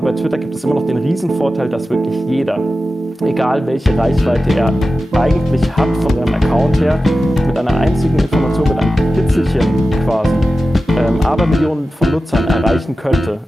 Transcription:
0.02 F3 A3 C4 E4 A4
0.65 F3 A3 C4 E4 A4
1.28 F3 A3 C4 E4 A4
1.92 F3 A3 C4 E4 A4
2.56 F3 A3 C4 E4 A4
3.20 F3 A3 C4 E4 A4
3.86 F1 F3 A3 C4 E4 A4, kick, ride
4.03 snare, ride
4.18 F2, kick, snare, hi-hat pedal
4.35 F1, ride
4.48 C2 F3 A3 C4 E4 A4, snare, ride
4.67 ride, high conga
4.81 F1, snare, hi-hat pedal, low conga
4.99 snare, ride
5.12 F1 F3 A3 C4 E4 C5, ride
5.30 kick, ride
5.45 hi-hat pedal
5.62 kick, snare, ride
5.77 A1 F3 A3 C4 E4 A4, snare, ride, high conga
5.95 ride
6.09 kick, hi-hat pedal, low conga
6.27 A1, ride
6.41 F1 F3 A3 C4 E4 A4, kick, ride
6.59 snare, ride
6.74 F2, kick, snare, hi-hat pedal
6.90 F1, ride
7.04 C2 F3 A3 C4 E4 B4, snare, ride
7.23 ride, high conga
7.36 F1, hi-hat pedal, low conga
7.56 snare, ride
7.69 F1 F3 A3 C4 E4 G4, ride
7.87 kick, ride
8.01 snare, hi-hat pedal
8.18 kick, snare, ride
8.32 A1 F3 A3 C4 E4 A4 E5, snare, ride, high conga
8.51 ride
8.64 G5, kick, hi-hat pedal, low conga
8.81 A1, ride, high conga
8.97 F1 F3 A3 C4 E4 A4, kick, ride
9.14 snare, ride
9.28 F2, kick, hi-hat pedal
9.45 F1, ride
9.60 C2 F3 A3 C4 E4 A4, snare, ride
9.78 ride, high conga
9.91 F1, hi-hat pedal, low conga
10.10 snare, ride
10.24 F1 F3 A3 C4 E4 C5, ride
10.42 kick, ride
10.57 snare, hi-hat pedal
10.75 kick, snare, ride
10.88 A1 F3 A3 C4 E4 A4, snare, ride, high conga
11.07 ride
11.22 kick, hi-hat pedal, low conga
11.38 A1, ride, high conga
11.52 F2 C4 E4 F4, kick, snare, high conga
12.01 F2 C4 E4 F4, kick, snare, high conga
12.33 F2 C4 E4 F4, kick, snare, high conga
12.47 F2 C4 E4 F4, kick, snare, high conga
12.65 F2 C4 E4 F4, kick, snare, high conga
13.11 F2 C4 E4 F4, kick, snare, high conga

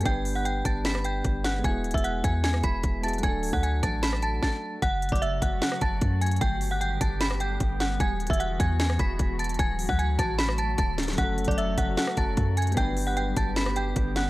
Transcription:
0.00 G3 B3, closed hi-hat
0.05 G1 D4 G4 G5 G6, kick, closed hi-hat
0.11 B4
0.25 open hi-hat
0.35 F#5 F#6
0.45 G5 G6, closed hi-hat
0.65 G1 A5 A6, kick, closed hi-hat
0.85 B5 B6, snare, closed hi-hat
0.95 cross-stick
1.04 G5 G6, closed hi-hat
1.25 G1, kick, closed hi-hat
1.44 F#5 F#6, snare, closed hi-hat
1.59 G#3 B3
1.64 E1 E4 F#4 G#5 G#6, kick, closed hi-hat
1.70 G#4
1.84 D1, closed hi-hat
1.91 E1 E5 E6, kick, closed hi-hat
1.98 closed hi-hat
2.04 F#5 F#6, closed hi-hat
2.24 E2 G#5 G#6, kick, closed hi-hat
2.44 G#5 G#6, snare, closed hi-hat
2.54 cross-stick
2.63 E1 B5 B6, kick, closed hi-hat
2.83 E1, kick, closed hi-hat
3.01 G#3 B3 E4 F#4 A5 A6, closed hi-hat
3.06 G#4, closed hi-hat
3.13 closed hi-hat
3.18 F#3 A3, closed hi-hat
3.23 D1 D4 F#4 G#5 G#6, kick, closed hi-hat
3.28 A4
3.43 open hi-hat
3.53 D2 F#5 F#6, kick
3.63 G#5 G#6, closed hi-hat
3.83 A1 A5 A6, kick, cross-stick, closed hi-hat
4.03 B5 B6, snare, closed hi-hat
4.13 cross-stick
4.22 A5 A6, closed hi-hat
4.43 A5 A6, kick, snare
4.82 F#1 C#3 F#3 A3 F#4 F#5 F#6, kick, closed hi-hat
5.02 closed hi-hat
5.09 F#1 D5, kick, closed hi-hat
5.13 D6, closed hi-hat
5.22 E5 E6, closed hi-hat
5.42 F#1 F#5 F#6, kick, closed hi-hat
5.62 F#5 F#6, snare, closed hi-hat
5.72 cross-stick
5.81 F#1 A5 A6, kick, closed hi-hat
6.01 F#2, kick, closed hi-hat
6.21 G#5 G#6, closed hi-hat
6.26 closed hi-hat
6.31 closed hi-hat
6.36 closed hi-hat
6.41 G1 D3 G3 B3 G4 G5 G6, kick, closed hi-hat
6.61 open hi-hat
6.71 F#5 F#6
6.81 G5 G6, closed hi-hat
7.01 G1 A5 A6, kick, closed hi-hat
7.21 B5 B6, snare, closed hi-hat
7.31 cross-stick
7.40 G5 G6, closed hi-hat
7.60 G1, kick, closed hi-hat
7.80 F#5 F#6, snare, closed hi-hat
8.00 E1 E3 G#3 F#4 G#5 G#6, kick, closed hi-hat
8.20 D1, closed hi-hat
8.27 E1 E5 E6, kick, closed hi-hat
8.33 closed hi-hat
8.40 F#5 F#6, closed hi-hat
8.60 E2 G#5 G#6, kick, closed hi-hat
8.80 G#5 G#6, snare, closed hi-hat
8.90 cross-stick
8.99 E1 B5 B6, kick, closed hi-hat
9.19 E1, kick, closed hi-hat
9.39 A5 A6, closed hi-hat
9.44 closed hi-hat
9.49 closed hi-hat
9.54 closed hi-hat
9.59 D1 D3 F#3 A3 G#5 G#6, kick, closed hi-hat
9.79 open hi-hat
9.89 D2 F#5 F#6, kick
9.99 G#5 G#6, closed hi-hat
10.19 A1 A5 A6, kick, cross-stick, closed hi-hat
10.38 B5 B6, snare, closed hi-hat
10.49 cross-stick
10.58 A5 A6, closed hi-hat
10.78 D1 A5 A6, kick, closed hi-hat
10.98 snare, closed hi-hat
11.03 closed hi-hat
11.08 snare, closed hi-hat
11.13 F#3 A3, closed hi-hat
11.18 F#1 C#3 F#3 C#4 F#4 F#5 F#6, kick, closed hi-hat
11.24 A4
11.38 closed hi-hat
11.45 F#1 D5, kick, closed hi-hat
11.49 D6, closed hi-hat
11.58 E5 E6, closed hi-hat
11.78 F#1 F#5 F#6, kick, closed hi-hat
11.97 F#5 F#6, snare, closed hi-hat
12.07 cross-stick
12.17 F#1 A5 A6, kick, closed hi-hat
12.37 F#2, kick, closed hi-hat
12.57 G#5 G#6, closed hi-hat
12.62 closed hi-hat
12.67 closed hi-hat
12.72 G3 B3, closed hi-hat
12.77 G1 D3 G3 B3 D4 G4 G5 G6, kick, closed hi-hat
12.82 B4
12.97 open hi-hat
13.07 F#5 F#6
13.17 G5 G6, closed hi-hat
13.37 G1 A5 A6, kick, closed hi-hat
13.56 B5 B6, snare, closed hi-hat
13.66 cross-stick
13.76 G5 G6, closed hi-hat
13.96 G1, kick, closed hi-hat
14.16 F#5 F#6, snare, closed hi-hat

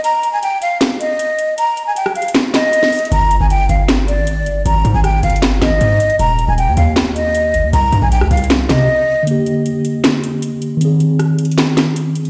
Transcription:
0.04 A#5, closed hi-hat
0.23 closed hi-hat
0.33 G#5
0.42 G5, closed hi-hat
0.62 F5, closed hi-hat
0.81 snare, clap, closed hi-hat
1.00 D#5, closed hi-hat
1.19 closed hi-hat
1.39 closed hi-hat
1.58 A#5, closed hi-hat
1.77 closed hi-hat
1.87 G#5
1.96 G5, closed hi-hat
2.06 cross-stick
2.15 F5, closed hi-hat, open hi-hat
2.22 closed hi-hat
2.28 closed hi-hat
2.35 snare, clap, closed hi-hat
2.54 D#5, snare, clap, closed hi-hat
2.73 closed hi-hat
2.83 snare
2.92 closed hi-hat, open hi-hat
2.99 closed hi-hat
3.05 closed hi-hat
3.12 G1 A#5, closed hi-hat
3.31 closed hi-hat
3.40 G1 G#5
3.50 G5, closed hi-hat
3.69 G1 F5, closed hi-hat
3.89 snare, clap, closed hi-hat
4.08 D5, closed hi-hat
4.17 G#1
4.27 closed hi-hat
4.41 G1
4.46 closed hi-hat
4.65 G#1 A#5, closed hi-hat
4.85 G#2, closed hi-hat
4.94 G#1 G#5
5.04 G5, cross-stick, closed hi-hat
5.23 G1 F5, closed hi-hat, open hi-hat
5.30 closed hi-hat
5.36 closed hi-hat
5.42 snare, clap, closed hi-hat
5.62 G#1 D#5, snare, clap, closed hi-hat
5.81 G#2, closed hi-hat
6.00 closed hi-hat
6.10 closed hi-hat
6.19 D#1 A#5, closed hi-hat
6.39 closed hi-hat
6.48 D#1 G#5
6.58 G5, closed hi-hat
6.67 D#2
6.77 D#2 F5, closed hi-hat
6.96 snare, clap, closed hi-hat
7.15 D#5, closed hi-hat
7.35 closed hi-hat
7.54 G1, closed hi-hat
7.64 D#2
7.73 C2 A#5, closed hi-hat
7.92 G2, closed hi-hat
8.02 A#1 G#5
8.12 G5, closed hi-hat
8.21 D2, cross-stick
8.31 C2 F5, closed hi-hat, open hi-hat
8.37 closed hi-hat
8.44 closed hi-hat
8.50 snare, clap, closed hi-hat
8.69 C3 D#5, snare, clap, closed hi-hat
9.23 D3
9.27 A#3, closed hi-hat
9.31 G4
9.46 closed hi-hat
9.66 closed hi-hat
9.85 closed hi-hat
10.04 snare, clap, closed hi-hat
10.24 closed hi-hat
10.42 closed hi-hat
10.62 closed hi-hat
10.77 D#3
10.81 C4, closed hi-hat
10.85 G#4
11.00 closed hi-hat
11.19 cross-stick, closed hi-hat
11.38 closed hi-hat, open hi-hat
11.45 closed hi-hat
11.51 closed hi-hat
11.58 snare, clap, closed hi-hat
11.77 snare, clap, closed hi-hat
11.96 closed hi-hat
12.15 closed hi-hat
12.25 closed hi-hat

